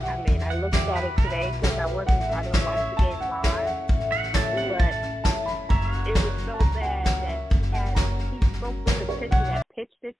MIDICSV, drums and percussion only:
0, 0, Header, 1, 2, 480
1, 0, Start_track
1, 0, Tempo, 452148
1, 292, Time_signature, 4, 2, 24, 8
1, 10216, End_track
2, 0, Start_track
2, 0, Title_t, "Drums"
2, 55, Note_on_c, 9, 38, 35
2, 161, Note_off_c, 9, 38, 0
2, 292, Note_on_c, 9, 38, 35
2, 293, Note_on_c, 9, 36, 111
2, 398, Note_off_c, 9, 38, 0
2, 399, Note_off_c, 9, 36, 0
2, 415, Note_on_c, 9, 38, 37
2, 522, Note_off_c, 9, 38, 0
2, 538, Note_on_c, 9, 38, 33
2, 644, Note_off_c, 9, 38, 0
2, 773, Note_on_c, 9, 36, 87
2, 775, Note_on_c, 9, 38, 116
2, 775, Note_on_c, 9, 44, 87
2, 879, Note_off_c, 9, 36, 0
2, 881, Note_off_c, 9, 38, 0
2, 881, Note_off_c, 9, 44, 0
2, 1013, Note_on_c, 9, 38, 37
2, 1120, Note_off_c, 9, 38, 0
2, 1252, Note_on_c, 9, 36, 111
2, 1253, Note_on_c, 9, 38, 35
2, 1358, Note_off_c, 9, 36, 0
2, 1359, Note_off_c, 9, 38, 0
2, 1371, Note_on_c, 9, 38, 33
2, 1477, Note_off_c, 9, 38, 0
2, 1494, Note_on_c, 9, 38, 35
2, 1600, Note_off_c, 9, 38, 0
2, 1616, Note_on_c, 9, 38, 34
2, 1722, Note_off_c, 9, 38, 0
2, 1734, Note_on_c, 9, 36, 82
2, 1738, Note_on_c, 9, 38, 107
2, 1738, Note_on_c, 9, 44, 84
2, 1840, Note_off_c, 9, 36, 0
2, 1844, Note_off_c, 9, 38, 0
2, 1844, Note_off_c, 9, 44, 0
2, 1975, Note_on_c, 9, 38, 37
2, 2081, Note_off_c, 9, 38, 0
2, 2214, Note_on_c, 9, 36, 113
2, 2215, Note_on_c, 9, 38, 33
2, 2321, Note_off_c, 9, 36, 0
2, 2321, Note_off_c, 9, 38, 0
2, 2336, Note_on_c, 9, 38, 37
2, 2442, Note_off_c, 9, 38, 0
2, 2455, Note_on_c, 9, 38, 33
2, 2561, Note_off_c, 9, 38, 0
2, 2576, Note_on_c, 9, 38, 31
2, 2683, Note_off_c, 9, 38, 0
2, 2691, Note_on_c, 9, 38, 113
2, 2691, Note_on_c, 9, 44, 84
2, 2694, Note_on_c, 9, 36, 90
2, 2798, Note_off_c, 9, 38, 0
2, 2798, Note_off_c, 9, 44, 0
2, 2800, Note_off_c, 9, 36, 0
2, 2934, Note_on_c, 9, 38, 36
2, 3041, Note_off_c, 9, 38, 0
2, 3174, Note_on_c, 9, 36, 115
2, 3175, Note_on_c, 9, 38, 36
2, 3280, Note_off_c, 9, 36, 0
2, 3281, Note_off_c, 9, 38, 0
2, 3296, Note_on_c, 9, 38, 35
2, 3402, Note_off_c, 9, 38, 0
2, 3412, Note_on_c, 9, 38, 33
2, 3518, Note_off_c, 9, 38, 0
2, 3649, Note_on_c, 9, 38, 113
2, 3649, Note_on_c, 9, 44, 88
2, 3653, Note_on_c, 9, 36, 90
2, 3756, Note_off_c, 9, 38, 0
2, 3756, Note_off_c, 9, 44, 0
2, 3759, Note_off_c, 9, 36, 0
2, 3892, Note_on_c, 9, 38, 35
2, 3998, Note_off_c, 9, 38, 0
2, 4129, Note_on_c, 9, 38, 36
2, 4133, Note_on_c, 9, 36, 111
2, 4235, Note_off_c, 9, 38, 0
2, 4239, Note_off_c, 9, 36, 0
2, 4251, Note_on_c, 9, 38, 37
2, 4357, Note_off_c, 9, 38, 0
2, 4373, Note_on_c, 9, 38, 32
2, 4479, Note_off_c, 9, 38, 0
2, 4491, Note_on_c, 9, 38, 34
2, 4597, Note_off_c, 9, 38, 0
2, 4607, Note_on_c, 9, 38, 112
2, 4607, Note_on_c, 9, 44, 88
2, 4611, Note_on_c, 9, 36, 85
2, 4713, Note_off_c, 9, 38, 0
2, 4713, Note_off_c, 9, 44, 0
2, 4718, Note_off_c, 9, 36, 0
2, 4849, Note_on_c, 9, 38, 36
2, 4955, Note_off_c, 9, 38, 0
2, 5086, Note_on_c, 9, 38, 36
2, 5092, Note_on_c, 9, 36, 118
2, 5192, Note_off_c, 9, 38, 0
2, 5199, Note_off_c, 9, 36, 0
2, 5211, Note_on_c, 9, 38, 34
2, 5317, Note_off_c, 9, 38, 0
2, 5333, Note_on_c, 9, 38, 33
2, 5439, Note_off_c, 9, 38, 0
2, 5571, Note_on_c, 9, 38, 112
2, 5571, Note_on_c, 9, 44, 85
2, 5573, Note_on_c, 9, 36, 86
2, 5677, Note_off_c, 9, 38, 0
2, 5677, Note_off_c, 9, 44, 0
2, 5679, Note_off_c, 9, 36, 0
2, 5811, Note_on_c, 9, 38, 35
2, 5918, Note_off_c, 9, 38, 0
2, 6052, Note_on_c, 9, 38, 35
2, 6054, Note_on_c, 9, 36, 110
2, 6158, Note_off_c, 9, 38, 0
2, 6160, Note_off_c, 9, 36, 0
2, 6172, Note_on_c, 9, 38, 36
2, 6278, Note_off_c, 9, 38, 0
2, 6292, Note_on_c, 9, 38, 32
2, 6398, Note_off_c, 9, 38, 0
2, 6414, Note_on_c, 9, 38, 33
2, 6520, Note_off_c, 9, 38, 0
2, 6531, Note_on_c, 9, 38, 106
2, 6531, Note_on_c, 9, 44, 88
2, 6533, Note_on_c, 9, 36, 86
2, 6638, Note_off_c, 9, 38, 0
2, 6638, Note_off_c, 9, 44, 0
2, 6639, Note_off_c, 9, 36, 0
2, 6772, Note_on_c, 9, 38, 37
2, 6878, Note_off_c, 9, 38, 0
2, 7009, Note_on_c, 9, 38, 36
2, 7012, Note_on_c, 9, 36, 109
2, 7115, Note_off_c, 9, 38, 0
2, 7118, Note_off_c, 9, 36, 0
2, 7132, Note_on_c, 9, 38, 33
2, 7238, Note_off_c, 9, 38, 0
2, 7250, Note_on_c, 9, 38, 32
2, 7356, Note_off_c, 9, 38, 0
2, 7492, Note_on_c, 9, 38, 105
2, 7492, Note_on_c, 9, 44, 83
2, 7494, Note_on_c, 9, 36, 86
2, 7598, Note_off_c, 9, 38, 0
2, 7598, Note_off_c, 9, 44, 0
2, 7600, Note_off_c, 9, 36, 0
2, 7738, Note_on_c, 9, 38, 35
2, 7844, Note_off_c, 9, 38, 0
2, 7974, Note_on_c, 9, 38, 34
2, 7975, Note_on_c, 9, 36, 113
2, 8080, Note_off_c, 9, 38, 0
2, 8082, Note_off_c, 9, 36, 0
2, 8096, Note_on_c, 9, 38, 36
2, 8202, Note_off_c, 9, 38, 0
2, 8215, Note_on_c, 9, 38, 35
2, 8321, Note_off_c, 9, 38, 0
2, 8337, Note_on_c, 9, 38, 32
2, 8443, Note_off_c, 9, 38, 0
2, 8456, Note_on_c, 9, 36, 84
2, 8456, Note_on_c, 9, 38, 111
2, 8456, Note_on_c, 9, 44, 86
2, 8562, Note_off_c, 9, 36, 0
2, 8562, Note_off_c, 9, 38, 0
2, 8562, Note_off_c, 9, 44, 0
2, 8696, Note_on_c, 9, 38, 36
2, 8803, Note_off_c, 9, 38, 0
2, 8938, Note_on_c, 9, 36, 116
2, 8938, Note_on_c, 9, 38, 36
2, 9044, Note_off_c, 9, 36, 0
2, 9045, Note_off_c, 9, 38, 0
2, 9058, Note_on_c, 9, 38, 37
2, 9164, Note_off_c, 9, 38, 0
2, 9174, Note_on_c, 9, 38, 33
2, 9280, Note_off_c, 9, 38, 0
2, 9417, Note_on_c, 9, 36, 89
2, 9419, Note_on_c, 9, 38, 111
2, 9419, Note_on_c, 9, 44, 86
2, 9524, Note_off_c, 9, 36, 0
2, 9525, Note_off_c, 9, 38, 0
2, 9525, Note_off_c, 9, 44, 0
2, 9659, Note_on_c, 9, 38, 35
2, 9765, Note_off_c, 9, 38, 0
2, 9896, Note_on_c, 9, 38, 34
2, 9897, Note_on_c, 9, 36, 108
2, 10002, Note_off_c, 9, 38, 0
2, 10004, Note_off_c, 9, 36, 0
2, 10021, Note_on_c, 9, 38, 37
2, 10127, Note_off_c, 9, 38, 0
2, 10140, Note_on_c, 9, 38, 32
2, 10216, Note_off_c, 9, 38, 0
2, 10216, End_track
0, 0, End_of_file